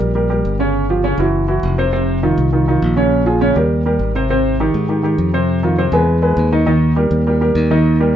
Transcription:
Already playing: grand piano A#4
0.00 fingered electric bass A#1
0.15 grand piano G3 G4 A#4
0.30 grand piano G3 G4 A#4
0.45 fingered electric bass G1
0.59 grand piano C#3 C#4 C#5
0.90 grand piano F3 F4 G4
1.04 grand piano C#3 C#4 C#5
1.18 fingered electric bass F#1, grand piano E3 E4 F#4
1.48 grand piano E3 E4 F#4
1.63 fingered electric bass F1
1.78 grand piano C3 C4 C5
1.92 grand piano C3 C4 C5
2.23 grand piano D#3 D#4 F4
2.38 fingered electric bass C2
2.53 grand piano D#3 D#4 F4
2.68 grand piano D#3 D#4 F4
2.82 fingered electric bass A#1
2.96 grand piano C#3 C#4 C#5
3.26 grand piano F3 F4 G#4
3.41 grand piano C#3 C#4 C#5
3.56 fingered electric bass D#2, grand piano G3 G4 A#4
3.86 grand piano G3 G4 A#4
3.99 fingered electric bass G#1
4.15 grand piano C3 C4 C5
4.30 grand piano C3 C4 C5
4.60 grand piano D#3 D#4 G4
4.74 fingered electric bass G#2
4.89 grand piano D#3 D#4 G4
5.03 grand piano D#3 D#4 G4
5.18 fingered electric bass F2
5.33 grand piano C3 C4 C5
5.63 grand piano D#3 D#4 F4
5.78 grand piano C3 C4 C5
5.92 fingered electric bass E2, grand piano G#3 G#4 B4
6.22 grand piano G#3 G#4 B4
6.37 fingered electric bass D#2
6.52 grand piano D#3 D#4 D#5
6.66 grand piano D#3 D#4 D#5
6.96 grand piano G3 G4 A#4
7.11 fingered electric bass D#2
7.27 grand piano G3 G4 A#4
7.41 grand piano G3 G4 A#4
7.55 fingered electric bass D#2
7.71 grand piano D#3 D#4 D#5
8.00 grand piano G3 G4 A#4

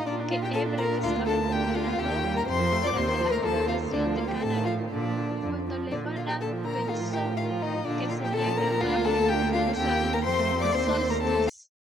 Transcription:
0.06 cello A#2, violin D4 D5, viola F4
0.20 viola D4
0.30 violin F4 F5, viola F4
0.42 viola D4, violin G4 G5
0.53 viola F4, violin A4 A5
0.66 viola D4
0.78 viola F4, violin A#4 A#5
0.91 viola D4
1.02 cello D2, viola D4, violin F4 F5
1.16 viola A#3
1.26 viola D4, violin A4 A5
1.41 viola A#3
1.50 viola D4, violin G4 G5
1.64 viola A#3
1.75 viola D4, violin F4 F5
1.88 viola A#3
1.99 cello D#2, viola C3, violin G4 G5
2.12 viola D#3
2.24 viola G3
2.36 viola A#3, violin A#4 A#5
2.47 cello F2, viola C3, violin C5 C6
2.61 viola F3
2.72 viola A3
2.83 viola F3, violin D5 D6
2.95 cello D#2, viola C3, violin C5 C6
3.08 viola D#3
3.20 viola F3
3.31 viola A3, violin A#4 A#5
3.42 cello D#2, viola F3, violin A4 A5
3.56 viola D#3
3.67 viola C3, violin F4 F5
3.80 viola D#3
3.91 cello D2, viola D3, violin D4 D5
4.05 viola F3
4.16 viola A#3, violin F4 F5
4.28 viola F3, violin G4 G5
4.40 cello A2, viola C3, violin A4 A5
4.55 viola D#3
4.64 viola F3, violin F4 F5
4.80 viola D#3
4.91 cello A#2, viola D3, violin D4 D5
5.05 viola F3
5.18 viola D3
5.30 viola F3
5.42 cello F2, viola D3
5.68 viola F3
5.91 cello A#2, viola D3, violin D4 D5
6.05 viola F3
6.16 viola D3, violin F4 F5
6.27 viola F3, violin G4 G5
6.41 viola D3, violin A4 A5
6.53 viola F3
6.64 viola D3, violin A#4 A#5
6.78 viola F3
6.89 cello A2, viola D#3, violin F4 F5
7.01 viola F3
7.13 viola D#3, violin G4 G5
7.26 viola F3
7.37 viola D#3, violin F4 F5
7.50 viola F3
7.61 viola D#3, violin D#4 D#5
7.74 viola F3
7.84 cello A#2, viola D3, violin D4 D5
7.99 viola F3
8.09 viola D3, violin F4 F5
8.21 viola F3, violin G4 G5
8.33 viola D3, violin A4 A5
8.47 viola F3
8.57 viola D3, violin A#4 A#5
8.71 viola F3
8.81 cello D2, viola D4, violin F4 F5
8.96 viola A#3
9.04 viola D4, violin A4 A5
9.19 viola A#3
9.28 viola D4, violin G4 G5
9.43 viola A#3
9.53 viola D4, violin F4 F5
9.67 viola A#3
9.76 cello D#2, viola C4, violin G4 G5
9.91 viola A#3
10.03 viola C4
10.13 viola A#3, violin A#4 A#5
10.24 cello F2, viola C4, violin C5 C6
10.39 viola A3
10.52 viola C4
10.61 viola A3, violin D5 D6
10.73 cello D#2, viola C4, violin C5 C6
10.87 viola A3
10.99 viola C4
11.10 viola A3, violin A#4 A#5
11.21 viola C4, violin A4 A5
11.36 viola A3

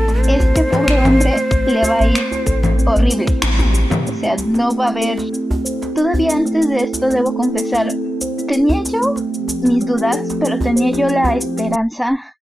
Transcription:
Already playing: analog synth bass A1, ney A4
0.08 kalimba A3, djembe slap, cabasa
0.21 kalimba C4, ney C5, cabasa
0.40 analog synth bass A1, djembe tone, djembe bass, cabasa
0.55 kalimba C5, kick, cabasa
0.72 kalimba E4, djembe slap, low conga, cabasa
0.87 analog synth bass A1, finger snap, cabasa
1.04 kalimba C4, low conga, cabasa
1.21 cabasa
1.36 kalimba A3, cabasa
1.51 analog synth bass A1, kalimba A3, kick, cabasa
1.69 cabasa
1.82 djembe tone, djembe bass, cabasa
1.99 analog synth bass A1, kalimba C4, djembe slap, cabasa
2.14 kalimba A3, finger snap, cabasa
2.31 kalimba E4, djembe tone, cabasa
2.46 analog synth bass A1, kalimba A4, kick, cabasa
2.63 kalimba A3, djembe slap, low conga, cabasa
2.78 kalimba C4, cabasa
2.96 analog synth bass A1, cabasa
3.10 kalimba A3, djembe tone, cabasa
3.27 kalimba E4, kick, cabasa
3.42 analog synth bass A1, finger snap, high tom, cabasa
3.59 kalimba G4, high tom, djembe bass, cabasa
3.73 kalimba G4, djembe tone, cabasa
3.90 kalimba G4, mid tom, low conga, cabasa
4.05 analog synth pad A3 E4 A4, kalimba A3, djembe slap, cabasa
4.23 cabasa
4.38 djembe tone, cabasa
4.54 kalimba C4, djembe slap, cabasa
4.69 kalimba A3, cabasa
4.87 kalimba E4, cabasa
5.02 kalimba A4, cabasa
5.18 kalimba A3, djembe slap, cabasa
5.33 kalimba C4, cabasa
5.51 djembe tone, djembe bass
5.65 kalimba C5, cabasa
5.82 kalimba E4, djembe slap, cabasa
5.97 cabasa
6.14 kalimba C4, djembe bass
6.29 cabasa
6.46 kalimba A3, cabasa
6.61 kalimba A3, cabasa
6.79 cabasa
6.93 djembe tone, cabasa
7.10 kalimba C4, djembe slap, cabasa
7.26 kalimba A3, cabasa
7.42 kalimba E4, cabasa
7.57 kalimba A4, cabasa
7.73 kalimba A3, djembe slap, cabasa
7.89 kalimba C4, cabasa
8.21 kalimba C5, djembe tone, cabasa
8.38 kalimba E4, cabasa
8.53 cabasa
8.69 kalimba C4, djembe bass
8.85 djembe tone, cabasa
9.02 kalimba A3, cabasa
9.16 analog synth pad F3 C4 G4, kalimba A3, djembe slap, cabasa
9.34 cabasa
9.48 djembe tone, cabasa
9.65 kalimba C4, djembe slap, cabasa
9.81 kalimba A3, cabasa
9.98 kalimba E4, cabasa
10.12 kalimba A4, cabasa
10.30 kalimba A3, djembe slap, cabasa
10.44 kalimba C4, cabasa
10.60 djembe tone, djembe bass
10.76 kalimba C5, cabasa
10.93 kalimba E4, djembe slap, cabasa
11.09 cabasa
11.24 kalimba C4, djembe bass
11.41 cabasa
11.57 kalimba A3, cabasa
11.71 kalimba A3, analog synth pad D4

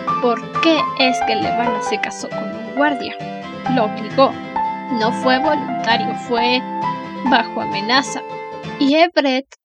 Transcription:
0.07 twelve-string acoustic guitar F3 A3 C4 A4 D5, grand piano D6
0.42 twelve-string acoustic guitar C4 A4 D5
0.53 twelve-string acoustic guitar F3 A3 C4 A4 D5, grand piano D6
0.75 twelve-string acoustic guitar A3 C4 A4 D5, grand piano C6
0.85 twelve-string acoustic guitar C4 A4 D5
1.00 grand piano F5
1.08 twelve-string acoustic guitar C4 A4 D5
1.21 grand piano G5
1.30 twelve-string acoustic guitar C4 A4 D5
1.41 twelve-string acoustic guitar F3 A3 C4 A4 D5, grand piano F5
1.63 twelve-string acoustic guitar A3 C4 A4 D5, grand piano B4
1.75 twelve-string acoustic guitar C4 A4 D5
1.86 twelve-string acoustic guitar G3 D4 G4 B4, grand piano G5
2.19 twelve-string acoustic guitar D4 G4 B4
2.31 twelve-string acoustic guitar G3 D4 G4 B4, grand piano E5
2.52 twelve-string acoustic guitar G3 D4 G4 B4
2.65 twelve-string acoustic guitar D4 G4 B4
2.77 grand piano F5
2.87 twelve-string acoustic guitar D4 G4 B4
3.19 twelve-string acoustic guitar G3 D4 G4 B4
3.41 twelve-string acoustic guitar G3 C4 E4 C5
3.52 twelve-string acoustic guitar G3 C4 E4 C5
3.64 twelve-string acoustic guitar A2 E3 G3 C4 E4 C5, grand piano G5
3.99 twelve-string acoustic guitar G3 C4 E4 C5
4.10 twelve-string acoustic guitar A2 E3 G3 C4 E4 C5
4.32 twelve-string acoustic guitar G3 C4 E4 C5
4.43 twelve-string acoustic guitar G3 C4 E4 C5
4.56 grand piano A5
4.64 twelve-string acoustic guitar G3 C4 E4 C5
4.88 twelve-string acoustic guitar G3 C4 E4 C5
5.00 twelve-string acoustic guitar A2 E3 G3 C4 E4 C5
5.21 twelve-string acoustic guitar G3 C4 E4 C5, grand piano E5
5.33 twelve-string acoustic guitar G3 C4 E4 C5, grand piano G5
5.44 twelve-string acoustic guitar C3 E3 G3 C4 E4 C5, grand piano A5
5.68 grand piano F5
5.79 twelve-string acoustic guitar G3 C4 E4 C5
5.89 twelve-string acoustic guitar C3 E3 G3 C4 E4 C5, grand piano G5
6.13 twelve-string acoustic guitar G3 C4 E4 C5
6.25 twelve-string acoustic guitar G3 C4 E4 C5
6.37 grand piano A5
6.47 twelve-string acoustic guitar G3 C4 E4 C5
6.81 twelve-string acoustic guitar C3 E3 G3 C4 E4 C5, grand piano B5
7.03 twelve-string acoustic guitar G3 C4 E4 C5
7.15 twelve-string acoustic guitar G3 C4 E4 C5
7.25 twelve-string acoustic guitar F3 A3 D4 A4 C5, grand piano A5
7.60 twelve-string acoustic guitar D4 A4 C5
7.71 twelve-string acoustic guitar F3 A3 D4 A4 C5
7.95 twelve-string acoustic guitar A3 D4 A4 C5
8.06 twelve-string acoustic guitar D4 A4 C5
8.29 twelve-string acoustic guitar D4 A4 C5
8.52 twelve-string acoustic guitar D4 A4 C5
8.63 twelve-string acoustic guitar F3 A3 D4 A4 C5

